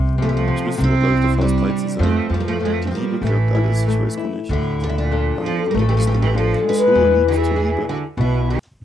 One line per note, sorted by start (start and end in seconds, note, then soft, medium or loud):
0.00 0.48 C2 medium
0.00 0.17 C3 soft
0.18 0.46 C3 medium
0.18 0.27 F3 medium
0.22 0.28 A3 medium
0.28 0.33 E3 medium
0.28 0.35 G3 medium
0.35 0.77 F3 medium
0.35 0.82 A3 medium
0.48 0.76 C3 medium
0.77 1.57 C2 medium
0.77 1.95 C3 medium
0.77 1.36 C4 loud
0.84 1.41 E4 loud
1.08 1.38 G3 medium
1.38 1.97 G3 medium
1.38 1.68 C4 medium
1.38 2.02 D4 medium
1.69 1.99 G3 medium
1.99 2.19 F2 medium
1.99 2.28 F3 medium
1.99 2.28 A3 medium
2.03 2.32 C4 medium
2.30 2.90 F2 medium
2.30 2.59 F3 medium
2.30 2.36 F3 medium
2.34 2.43 G3 medium
2.34 2.39 A3 medium
2.40 2.45 A#3 medium
2.45 2.60 F3 medium
2.45 2.63 A3 medium
2.60 2.90 F3 medium
2.60 2.83 A3 medium
2.65 2.85 C4 medium
2.85 2.91 A3 soft
2.85 2.92 C4 medium
2.91 3.21 F3 medium
2.91 3.21 G3 medium
2.95 3.25 A#3 medium
3.22 4.04 A1 medium
3.22 4.15 E3 medium
3.22 3.87 A3 medium
3.26 4.15 A3 medium
3.55 3.85 E4 soft
3.88 4.17 A3 soft
4.18 4.48 E4 soft
4.49 5.30 D2 medium
4.49 4.79 A2 medium
4.49 5.10 D3 medium
4.49 4.83 E4 medium
4.81 4.86 A#2 medium
4.81 4.89 D4 medium
4.87 4.93 C#3 medium
4.87 4.95 E4 medium
4.95 5.39 A#2 medium
4.95 5.45 D4 medium
5.11 5.61 D4 soft
5.11 5.61 F4 soft
5.11 5.61 A4 soft
5.44 5.66 F3 medium
5.44 5.70 A4 medium
5.68 5.76 G3 medium
5.68 5.78 A#4 medium
5.74 6.53 A1 medium
5.74 6.33 A3 medium
5.79 5.86 F3 medium
5.79 5.87 A4 medium
5.87 5.95 E3 medium
5.87 5.96 G4 medium
5.96 6.04 F3 medium
5.96 6.05 A4 medium
6.06 6.11 E3 medium
6.06 6.13 G4 medium
6.11 6.18 F3 medium
6.11 6.20 A4 medium
6.20 6.34 E3 medium
6.20 6.37 G4 medium
6.34 6.63 F3 medium
6.34 6.83 D4 soft
6.34 6.83 F4 soft
6.34 6.64 A4 medium
6.65 7.21 G#3 medium
6.69 7.28 B4 medium
6.95 7.74 E2 medium
6.95 7.54 E3 medium
7.26 7.82 E3 medium
7.26 7.84 G#4 medium
7.55 8.04 D4 soft
7.55 8.05 E4 soft
7.55 8.05 G#4 medium
7.88 8.01 D3 medium
7.88 7.97 F#4 medium
8.17 8.59 B1 medium
8.17 8.59 B2 medium
8.17 8.45 B2 medium
8.17 8.50 E4 medium
8.49 8.59 E3 medium
8.49 8.59 G#4 medium